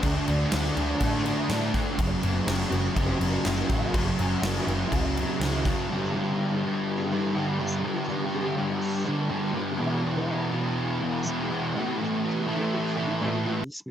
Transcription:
<<
  \new Staff \with { instrumentName = "Distorted electric guitar" } { \clef bass \time 4/4 \key g \lydian \tempo 4 = 123 <d a d'>8 <a d'>8 <d a d'>8 <a d'>8 <d a d'>8 <a d'>8 <d a d'>8 <a d'>8 | <fis, cis fis>8 <cis fis>8 <fis, cis fis>8 <cis fis>8 <fis, cis fis>8 <cis fis>8 <fis, cis fis>8 <cis fis>8 | <fis, cis fis>8 <cis fis>8 <fis, cis fis>8 <cis fis>8 <fis, cis fis>8 <cis fis>8 <fis, cis fis>8 <cis fis>8 | <g, d g>8 <d g>4 <d g>4 <d g>8 <g, d g>8 <d g>8 |
<g, d g>8 <d g>4 <d g>4 <d g>8 <g, d g>8 <d g>8 | <e, b, e>8 <b, e>4 <b, e>4 <b, e>8 <e, b, e>8 <b, e>8 | <a, e a>8 <e a>4 <e a>4 <e a>8 <a, e a>8 <e a>8 | }
  \new Staff \with { instrumentName = "Picked electric bass" } { \clef bass \time 4/4 \key g \lydian d,8 d,8 d,8 d,8 a,4 a,4 | fis,,8 fis,,8 fis,,8 fis,,8 fis,,8 fis,,8 fis,,8 a,,8 | fis,,8 fis,,8 fis,,8 fis,,8 cis,4 cis,4 | r1 |
r1 | r1 | r1 | }
  \new DrumStaff \with { instrumentName = "Drums" } \drummode { \time 4/4 <cymc bd>8 cymc8 <cymc sn>16 sn16 cymc8 <cymc bd>8 cymc8 <cymc sn>8 <cymc bd sn>8 | <cymc bd>8 cymc8 <cymc sn>16 sn16 cymc8 <cymc bd>8 cymc8 <cymc sn>8 <cymc bd sn>8 | <cymc bd>8 cymc8 <cymc sn>16 sn16 cymc8 <cymc bd>8 cymc8 <cymc sn>8 <cymc bd sn>8 | r4 r4 r4 r4 |
r4 r4 r4 r4 | r4 r4 r4 r4 | r4 r4 r4 r4 | }
>>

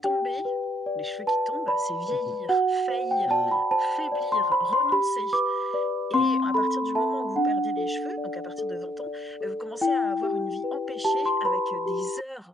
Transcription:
\new Staff \with { instrumentName = "Celesta" } { \time 6/8 \key g \major \tempo 4. = 49 << { g''4. a''8 b''4 | fis''8. g''16 a''16 b''16 a''8. c'''16 b''16 c'''16 | b''8 d'''4 c'''8 b''8 a''8 | fis''4. r4. |
g''4. a''16 c'''16 b''4 | } \\ { g'8 b'8 d''8 b'8 d''8 b'8 | fis'8 c''8 d''8 c''8 d''8 c''8 | g'8 b'8 <b' d''>8 c'8 a'8 <a' e''>8 | d'8 a'8 d''8 a'8 d''8 a'8 |
e'8 g'8 b'8 g'8 b'8 g'8 | } >> }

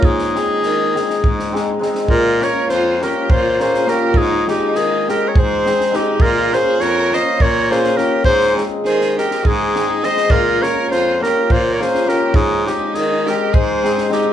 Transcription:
<<
  \new Staff \with { instrumentName = "Clarinet" } { \time 7/8 \key aes \major \tempo 4 = 102 aes'2. r8 | bes'8 des''8 c''8 bes'8 c''8 c''8 bes'8 | aes'8 g'8 aes'8 bes'16. des''32 c''4 g'8 | bes'8 c''8 des''8 ees''8 des''8 c''8 bes'8 |
c''8 r8 c''8 bes'8 aes'4 ees''8 | bes'8 des''8 c''8 bes'8 c''16. des''32 c''8 bes'8 | aes'8 g'8 aes'8 bes'8 c''4 g'8 | }
  \new Staff \with { instrumentName = "Violin" } { \time 7/8 \key aes \major ees'2. r8 | f'8 bes'8 f'8 g'8 f'8 aes'8 g'8 | ees'8 ees'8 ees'8 g'16. bes'32 aes'4 ees'8 | f'8 aes'8 bes'8 c''8 bes'8 aes'8 g'8 |
aes'8 r8 aes'8 g'8 ees'4 c''8 | f'8 bes'8 f'8 g'8 f'16. bes'32 aes'8 g'8 | ees'8 ees'8 ees'8 g'8 aes'4 ees'8 | }
  \new Staff \with { instrumentName = "Hammered dulcimer" } { \time 7/8 \key aes \major r8 <aes c' ees' aes'>8 r8 <aes c' ees' aes'>8 r8 <aes c' ees' aes'>8 <aes c' ees' aes'>8 | r8 <bes des' f' bes'>8 r8 <bes des' f' bes'>8 r8 <bes des' f' bes'>8 <bes des' f' bes'>8 | r8 <aes c' ees' aes'>8 r8 <aes c' ees' aes'>8 r8 <aes c' ees' aes'>8 <aes c' ees' aes'>8 | r8 <bes des' f' bes'>8 r8 <bes des' f' bes'>8 r8 <bes des' f' bes'>8 <bes des' f' bes'>8 |
r8 <aes c' ees' aes'>8 r8 <aes c' ees' aes'>8 r8 <aes c' ees' aes'>8 <aes c' ees' aes'>8 | r8 <bes des' f' bes'>8 r8 <bes des' f' bes'>8 r8 <bes des' f' bes'>8 <bes des' f' bes'>8 | r8 <aes c' ees' aes'>8 r8 <aes c' ees' aes'>8 r8 <aes c' ees' aes'>8 <aes c' ees' aes'>8 | }
  \new Staff \with { instrumentName = "Baritone saxophone" } { \clef bass \time 7/8 \key aes \major aes,4 ees4 aes,4. | bes,4 f,4 bes,4. | aes,4 ees4 aes,4 r8 | bes,4 f,4 bes,4. |
aes,4 ees4 aes,4. | bes,4 f,4 bes,4 r8 | aes,4 ees4 aes,4. | }
  \new DrumStaff \with { instrumentName = "Drums" } \drummode { \time 7/8 bd16 sn16 sn8 sn8 sn16 sn16 bd16 sn16 sn8 sn16 sn16 | bd8 sn8 sn8 sn8 bd8 sn16 sn16 sn8 | bd8 sn8 sn8 sn8 bd8 sn16 sn16 sn8 | bd8 sn8 sn8 sn8 bd8 sn16 sn16 sn8 |
bd16 sn16 sn8 sn16 sn16 sn16 sn16 bd8 sn8 sn16 sn16 | bd8 sn8 sn8 sn8 bd8 sn16 sn16 sn8 | bd8 sn8 sn8 sn8 bd8 sn16 sn16 sn8 | }
>>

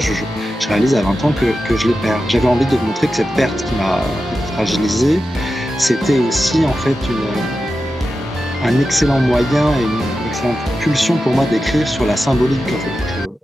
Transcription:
<<
  \new Staff \with { instrumentName = "Lead electric guitar" } { \time 4/4 \key a \phrygian \tempo 4 = 90 r2 g''8 d''16 c''16 d''16 c''16 a'16 gis'16 | g'16 a'16 gis'16 g'16 f'2 r4 | a''8 gis''16 g''16 c''16 a'16 c''16 a'16 d'16 r16 d'8 g'8 r8 | r8 a''16 c'''16 a''16 g''16 f''16 g''16 f''16 d''16 c''16 d''16 c''16 a'16 g'8 |
e'2 r4 c'''16 a''16 gis''16 g''16 | }
  \new Staff \with { instrumentName = "String machine" } { \time 4/4 \key a \phrygian <c' e' a'>2.~ <c' e' a'>8 <c' f' a'>8~ | <c' f' a'>1 | <c' e' g'>1 | <d' f' a'>1 |
<c' e' a'>2.~ <c' e' a'>8 <c' f' a'>8 | }
  \new Staff \with { instrumentName = "Overdriven electric guitar" } { \time 4/4 \key a \phrygian a,8 e8 c'8 e'8 a8 c'8 e'8 f,8 | f,8 c8 a8 c'8 f8 a8 c'8 a8 | c8 g8 e'8 g'8 c'8 e'8 g'8 e'8 | d,8 a,8 d8 a8 a,8 d8 a8 d8 |
a,8 e8 c'8 e'8 a8 c'8 e'8 f,8 | }
  \new Staff \with { instrumentName = "Distorted electric guitar" } { \clef bass \time 4/4 \key a \phrygian <a, e a>2 <a, e a>4. <f, c f>8~ | <f, c f>4. <f, c f>2 r8 | <c g c'>2 <c g c'>2 | <d, a, d>2 <d, a, d>2 |
<a, e a>2 <a, e a>4. <f, c f>8 | }
  \new Staff \with { instrumentName = "Picked electric bass" } { \clef bass \time 4/4 \key a \phrygian a,,16 r16 a,16 r16 a,,16 r16 a,,16 c,8 r16 g,,4 f,,8 | f,,16 r16 a,,8 d,,8 f,,16 d,,4~ d,,16 a,,16 f,,8 f,16 | c,16 r16 c,16 r16 c,16 r16 c,16 e,,8 r16 c,4 e,,8 | d,,16 r16 f,,8 c,8 d,,16 c,4~ c,16 f,,16 d,,8 d,16 |
a,,16 r16 a,16 r16 a,,16 r16 a,,16 c,8 r16 a,,4 f,,8 | }
  \new DrumStaff \with { instrumentName = "Drums" } \drummode { \time 4/4 <hho bd>8 hho8 <hho sn>8 <hho bd>8 <hho bd>8 <hho bd>8 <hho sn>8 <hho bd sn>8 | hho8 hho8 <hho sn>8 <hho bd>8 <hho bd>8 <hho bd>8 <hho sn>8 <hho sn>8 | <hho bd>8 hho8 <hho sn>8 <hho bd>8 <hho bd>8 <hho bd>8 <hho sn>8 hho8 | <hho bd>8 hho8 <hho sn>8 <hho bd>8 <hho bd>8 <hho bd>8 <hho sn>8 hho8 |
<hho bd>8 hho8 <hho sn>8 <hho bd>8 <hho bd>8 <hho bd>8 <hho sn>8 <hho bd>8 | }
>>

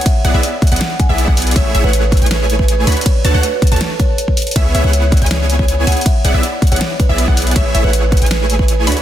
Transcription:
<<
  \new Staff \with { instrumentName = "Synth pluck" } { \time 4/4 \key a \major \tempo 4 = 160 r8 fis''16 e''16 r8. fis''16 r8. e''8 fis''8. | e''8 e''16 fis''4 gis''4.~ gis''16 b''16 r16 | r8 a''16 fis''16 r8. a''16 r2 | e''8 e''16 fis''4 gis''4.~ gis''16 gis''16 r16 |
r8 fis''16 e''16 r8. fis''16 r8. e''8 fis''8. | e''8 e''16 fis''4 gis''4.~ gis''16 b''16 r16 | }
  \new Staff \with { instrumentName = "Kalimba" } { \time 4/4 \key a \major e''16 r16 d''16 r16 d''8 r16 fis''8 r16 gis''4~ gis''16 r16 | cis''8 r16 b'8 r16 b'16 r16 b'8 r16 b'8 r16 d''16 r16 | cis''16 r16 b'16 r16 b'8 r16 a'8 r16 cis''4~ cis''16 r16 | e''8 r16 cis''8 r16 d''16 r16 cis''8 r16 cis''8 r16 fis''16 r16 |
e''16 r16 d''16 r16 d''8 r16 cis''8 r16 b'4~ b'16 r16 | cis''8 r16 b'8 r16 b'16 r16 b'8 r16 b'8 r16 d''16 r16 | }
  \new Staff \with { instrumentName = "Supersaw synth" } { \time 4/4 \key a \major r8 <b e' gis' d'' fis''>16 <b e' gis' d'' e''>16 r8. <b e' gis' d'' fis''>16 r8. <b e' gis' d'' e''>8 <b fis''>8. | <a e' gis' cis'' e''>8 <a e' gis' cis'' e''>16 <a e' gis' cis'' fis''>4 <a e' gis' cis'' gis''>4.~ <a e' gis' cis'' gis''>16 <a d' fis' cis'' b''>16 r16 | r8 <a d' fis' cis'' a''>16 <a d' fis' cis'' fis''>16 r8. <a d' fis' cis'' a''>16 r2 | <b e' gis' cis'' e''>8 <b e' gis' cis'' e''>16 <b e' gis' cis'' fis''>4 <b e' gis' cis'' gis''>4.~ <b e' gis' cis'' gis''>16 <b e' gis' cis'' gis''>16 r16 |
r8 <b e' gis' d'' fis''>16 <b e' gis' d'' e''>16 r8. <b e' gis' d'' fis''>16 r8. <b e' gis' d'' e''>8 <b e' gis' d''>8. | <a e' gis' cis'' e''>8 <a e' gis' cis'' e''>16 <a e' gis' cis'' fis''>4 <a e' gis' cis'' gis''>4.~ <a e' gis' cis'' gis''>16 <a d' fis' cis'' b''>16 r16 | }
  \new Staff \with { instrumentName = "808-style bass" } { \clef bass \time 4/4 \key a \major r8 b,,16 b,,16 r8. b,,16 r8. b,,8 b,,8. | a,,8 a,,16 a,,4 a,,4.~ a,,16 d,16 r16 | r8 d,16 d,16 r8. d,16 r2 | cis,8 cis,16 cis,4 cis,4.~ cis,16 cis,16 r16 |
r8 b,,16 b,,16 r8. b,,16 r8. b,,8 b,,8. | a,,8 a,,16 a,,4 a,,4.~ a,,16 d,16 r16 | }
  \new DrumStaff \with { instrumentName = "Drums" } \drummode { \time 4/4 <hh bd cymr>8 hh8 hh8 <hh bd>32 hh32 hh32 hh32 <cymr sn>8 <hh bd>8 hh16 bd16 hho32 hh32 hh32 hh32 | <hh bd cymr>8 hh8 hh8 <hh bd>32 hh32 hh32 hh32 <hh cymr sn>8 hh16 bd16 hh8 hho32 hh32 hh32 hh32 | <hh bd cymr>8 hh8 hh8 <hh bd>32 hh32 hh32 hh32 <hh cymr sn>8 <hh bd>8 hh16 bd16 hho32 hh32 hh32 hh32 | <hh bd cymr>8 hh8 hh8 <hh bd>32 hh32 hh32 hh32 <cymr sn>8 hh16 bd16 hh8 hho32 hh32 hh32 hh32 |
<hh bd cymr>8 hh8 hh8 <hh bd>32 hh32 hh32 hh32 <hh cymr sn>8 <hh bd>8 hh16 bd16 hho32 hh32 hh32 hh32 | <hh bd cymr>8 hh8 hh8 <hh bd>32 hh32 hh32 hh32 <cymr sn>8 hh16 bd16 hh8 hho32 hh32 hh16 | }
>>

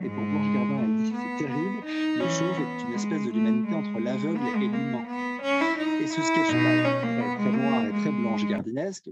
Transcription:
\new Staff \with { instrumentName = "Cello" } { \time 3/4 \key gis \phrygian \tempo 4 = 84 <gis, gis>4 a8 b8 b8 dis'8 | <e cis'>8 b8 gis8 a8 gis4 | \key gis \minor b16 gis16 ais8 b8 cis'16 e'16 dis'8 e'8 | <b, dis'>8 cis'16 ais16 b16 gis16 ais8 gis4 | }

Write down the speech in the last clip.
Et pour Blanche Gardin, elle dit, c'est terrible. Le chauve est une espèce de l'humanité entre l'aveugle et l'humain. Et ce sketch, bah, très, très noir et très blanche gardinesque,